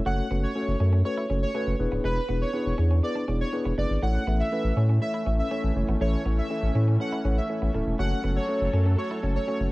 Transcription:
0.06 sub bass F#1, tine electric piano A3 C#4 F#4 A4 C#5, clean electric guitar F#4, supersaw synth F#5
0.18 muted clean electric guitar stroke
0.31 sub bass F#1, tine electric piano A3 C#4 F#4 A4 C#5, clean electric guitar B3
0.43 supersaw synth C#5
0.55 tine electric piano A3 C#4 F#4 A4 C#5, muted clean electric guitar stroke
0.68 sub bass F#1
0.80 sub bass F#2, tine electric piano A3 C#4 F#4 A4 C#5, clean electric guitar C#4
0.93 clean electric guitar C#4
1.05 tine electric piano A3 C#4 F#4 A4 B4, supersaw synth C#5, muted clean electric guitar stroke
1.17 clean electric guitar E4
1.30 sub bass F#1, tine electric piano A3 C#4 F#4 A4 C#5, clean electric guitar C#4
1.43 supersaw synth C#5
1.54 tine electric piano A3 C#4 F#4 A4 B4, clean electric guitar C#4
1.67 sub bass F#1, muted clean electric guitar stroke
1.79 sub bass E1, tine electric piano B3 D4 E4 G#4 B4
1.92 sub bass D1, clean electric guitar B3
2.04 sub bass E1, clean electric guitar G#3, supersaw synth B4
2.17 muted clean electric guitar stroke
2.29 sub bass E1, clean electric guitar B3, tine electric piano B3 D4 E4 G#4 B4
2.42 supersaw synth C#5
2.53 tine electric piano B3 D4 E4 G#4 B4, muted clean electric guitar stroke
2.66 sub bass E1
2.78 sub bass E2, tine electric piano B3 D4 E4 G#4 C#5, clean electric guitar C#4
2.91 clean electric guitar C#4
3.03 tine electric piano B3 D4 E4 G#4 B4, supersaw synth D5, muted clean electric guitar stroke
3.15 clean electric guitar D4
3.28 sub bass E1, tine electric piano B3 D4 E4 G#4 D5, clean electric guitar C#4
3.41 supersaw synth C#5
3.53 tine electric piano B3 D4 E4 G#4 B4, muted clean electric guitar stroke
3.65 sub bass E1, clean electric guitar B3
3.78 sub bass F#1, clean electric guitar G#3, tine electric piano B3 D4 E4 G#4 B4, supersaw synth D5
3.90 sub bass G#1
4.02 sub bass A1, analog synth pad E3 A3 C#4, tine electric piano A3 C#4 E4 A4 C#5, clean electric guitar A3, supersaw synth F#5
4.15 muted clean electric guitar stroke
4.27 sub bass A1, tine electric piano A3 C#4 E4 A4 E5, clean electric guitar B3
4.40 supersaw synth E5
4.52 tine electric piano A3 C#4 E4 A4 B4, muted clean electric guitar stroke
4.64 sub bass A1
4.77 sub bass A2, tine electric piano A3 C#4 E4 A4 C#5, clean electric guitar C#4
4.89 clean electric guitar C#4
5.01 tine electric piano A3 C#4 E4 A4 C#5, supersaw synth E5, muted clean electric guitar stroke
5.14 clean electric guitar E4
5.26 sub bass A1, tine electric piano A3 C#4 E4 A4 E5, clean electric guitar C#4
5.39 supersaw synth E5
5.51 tine electric piano A3 C#4 E4 A4 C#5, clean electric guitar C#4
5.64 sub bass A1, muted clean electric guitar stroke
5.76 sub bass F#1, tine electric piano A3 C#4 E4 A4 C#5
5.88 sub bass G#1, clean electric guitar B3
6.01 sub bass A1, tine electric piano A3 C#4 E4 A4 E5, clean electric guitar A3, supersaw synth C#5
6.13 muted clean electric guitar stroke
6.26 sub bass A1, tine electric piano A3 C#4 E4 A4 C#5, clean electric guitar B3
6.38 supersaw synth E5
6.50 tine electric piano A3 C#4 E4 A4 E5, muted clean electric guitar stroke
6.63 sub bass A1
6.75 sub bass A2, tine electric piano A3 C#4 E4 A4 C#5, clean electric guitar C#4
6.88 clean electric guitar C#4
7.00 tine electric piano A3 C#4 E4 A4 C#5, supersaw synth F#5, muted clean electric guitar stroke
7.12 clean electric guitar E4
7.24 sub bass A1, tine electric piano A3 C#4 E4 A4 C#5, clean electric guitar C#4
7.38 supersaw synth E5
7.49 tine electric piano A3 C#4 E4 A4 C#5, muted clean electric guitar stroke
7.62 sub bass A1, clean electric guitar B3
7.74 sub bass D1, clean electric guitar A3, tine electric piano A3 C#4 E4 A4 E5
7.87 sub bass E1
7.99 sub bass F#1, analog synth pad F#3 A4, tine electric piano A3 C#4 F#4 A4 C#5, clean electric guitar F#4, supersaw synth F#5
8.11 muted clean electric guitar stroke
8.24 sub bass F#1, tine electric piano A3 C#4 F#4 A4 C#5, clean electric guitar B3
8.36 supersaw synth C#5
8.49 tine electric piano A3 C#4 F#4 A4 C#5, muted clean electric guitar stroke
8.61 sub bass F#1
8.73 sub bass F#2, tine electric piano A3 C#4 F#4 A4 C#5, clean electric guitar C#4
8.86 clean electric guitar C#4
8.98 tine electric piano A3 C#4 F#4 A4 C#5, supersaw synth C#5, muted clean electric guitar stroke
9.11 clean electric guitar E4
9.23 sub bass F#1, tine electric piano A3 C#4 F#4 A4 C#5, clean electric guitar C#4
9.36 supersaw synth C#5
9.47 tine electric piano A3 C#4 F#4 A4 C#5, clean electric guitar C#4
9.60 sub bass F#1, muted clean electric guitar stroke

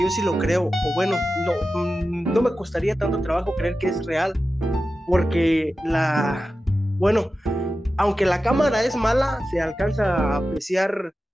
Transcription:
Already playing: soprano saxophone A#5
0.06 upright bass F#2
0.32 grand piano G#3 C#4 F#4 A#4
0.44 upright bass G#2
0.73 soprano saxophone F#5
0.82 upright bass A#2
1.12 soprano saxophone F5
1.22 upright bass F#2
1.51 soprano saxophone D#5
1.61 upright bass F2
2.01 upright bass D#2
2.25 grand piano G3 C4 F4 A4
2.40 upright bass D2
2.79 upright bass C2
3.03 grand piano A2 F3 A#3 E4 G4
3.18 upright bass A#1
3.46 grand piano C5
3.57 upright bass A1, grand piano D5
3.83 grand piano F3 A#3 E4 G4, muted upright bass stroke
3.96 upright bass A#1
4.35 upright bass C2
4.61 grand piano F3 A#3 E4 G4 G5
4.73 upright bass D2, grand piano A5
5.01 muted upright bass stroke
5.13 upright bass E2, grand piano A3 D4 G4 A#4
5.52 upright bass F2
5.78 grand piano G5, muted upright bass stroke
5.90 upright bass C3, grand piano A5
6.16 grand piano G3 C4 F4 A4
6.30 upright bass A#2
6.67 upright bass G2
7.06 upright bass F2
7.33 muted upright bass stroke
7.45 upright bass E2, grand piano F3 A#3 E4 G4
7.85 upright bass D2
8.23 upright bass C2
8.50 grand piano G3 C4 F4 A4 C#5
8.62 upright bass A#1, grand piano D5
8.76 grand piano F5
8.90 grand piano A5
9.01 upright bass A1, grand piano C6
9.28 grand piano A#5
9.40 upright bass A#1, grand piano A5
9.66 grand piano F5, muted upright bass stroke
9.79 upright bass C2, grand piano D5
10.04 grand piano C5
10.17 upright bass A#1, grand piano G3 C4 F4 A4

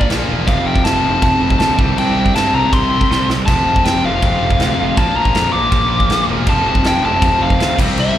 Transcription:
Already playing: distorted electric guitar A#2 F3 A#3
0.01 kick
0.09 picked electric bass A#1, overdriven electric guitar A#2 F3 A#3 D4 F4, snare, crash
0.27 picked electric bass E1, distorted electric guitar A#2 F3 A#3
0.46 picked electric bass F1, overdriven electric guitar F2 C3 F3 A3 C4 F4, lead electric guitar F5, kick, crash
0.66 picked electric bass F1, lead electric guitar G5
0.76 kick
0.84 picked electric bass F1, lead electric guitar A5, snare, crash
1.02 picked electric bass F1, overdriven electric guitar F2 C3 F3 A3 C4 F4
1.22 picked electric bass F1, lead electric guitar A5, kick, crash
1.41 picked electric bass F1
1.50 kick
1.58 picked electric bass D2, overdriven electric guitar F2 C3 F3 A3 C4 F4, lead electric guitar A5, snare, crash
1.77 picked electric bass C2, overdriven electric guitar C3 G3 C4 E4, kick
1.96 picked electric bass C2, lead electric guitar G5, crash
2.16 picked electric bass C2
2.26 kick
2.34 picked electric bass G2, overdriven electric guitar C3 G3 C4 E4, lead electric guitar A5, snare, crash
2.53 picked electric bass C2, lead electric guitar A#5
2.72 picked electric bass C2, lead electric guitar C6, kick, crash
2.90 overdriven electric guitar C3 G3 C4 E4
3.01 kick
3.10 picked electric bass C2, distorted electric guitar C3 G3 C4, snare
3.29 picked electric bass C2, snare
3.46 picked electric bass F1, overdriven electric guitar F2 C3 F3 A3, lead electric guitar A5, kick, splash, crash
3.50 overdriven electric guitar C4 F4
3.67 picked electric bass F1
3.76 kick
3.84 picked electric bass F1, lead electric guitar G5, snare, crash
4.03 picked electric bass F1, overdriven electric guitar F2 C3 F3 A3 C4 F4, lead electric guitar F5
4.22 picked electric bass F1, kick, crash
4.41 picked electric bass F1
4.50 kick
4.58 picked electric bass D2, overdriven electric guitar F2 C3 F3 A3 C4 F4, snare, crash
4.78 picked electric bass F1, distorted electric guitar F2 C3 F3
4.96 picked electric bass A#1, overdriven electric guitar A#2 F3 A#3 D4 F4, lead electric guitar A5, kick, crash
5.16 picked electric bass A#1, lead electric guitar A#5
5.25 kick
5.35 picked electric bass F2, snare, crash
5.52 picked electric bass A#1, overdriven electric guitar A#2 F3 A#3 D4 F4, lead electric guitar D6
5.72 picked electric bass A#1, kick, crash
6.00 kick
6.08 picked electric bass A#1, overdriven electric guitar A#2 F3 A#3 D4 F4, snare, crash
6.28 picked electric bass E1, distorted electric guitar A#2 F3 A#3
6.46 picked electric bass F1, overdriven electric guitar F2 C3 F3 A3 C4 F4, lead electric guitar A5, kick, crash
6.65 picked electric bass F1
6.75 kick
6.83 picked electric bass F1, lead electric guitar G5, snare, crash
7.02 picked electric bass F1, overdriven electric guitar F2 C3 F3 A3 C4 F4
7.06 lead electric guitar A5
7.22 picked electric bass F1, kick, crash
7.40 picked electric bass F1, lead electric guitar F5
7.50 kick
7.59 picked electric bass D2, overdriven electric guitar F2 C3 F3 A3 C4 F4, snare, crash
7.77 picked electric bass C2, overdriven electric guitar C3 G3 C4 E4, kick, crash
7.96 picked electric bass C2, crash
8.00 lead electric guitar E5
8.15 picked electric bass C2

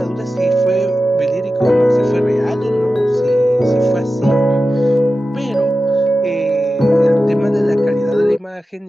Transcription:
Already playing: grand piano B2 A3 D#4 B4
0.37 vibraphone C#5
0.88 vibraphone C#5
1.60 grand piano B2 A3
1.65 grand piano D#4, vibraphone B4
1.69 grand piano B4
1.99 vibraphone G#4
2.61 vibraphone A4
2.95 vibraphone G#4
3.14 vibraphone B4
3.28 vibraphone B4
3.58 grand piano B2 A3 D#4, vibraphone C#5
3.63 grand piano A#4
3.69 grand piano B4
4.22 grand piano C#3 G#3, vibraphone C#5
4.28 grand piano E4 B4
4.76 vibraphone B4
5.54 vibraphone C#5
6.07 vibraphone C#5
6.79 grand piano C#3 G#3, vibraphone B4
6.85 grand piano D#4 B4
6.92 grand piano E4
7.17 vibraphone G#4
7.78 vibraphone B4
8.12 vibraphone G#4
8.31 vibraphone B4

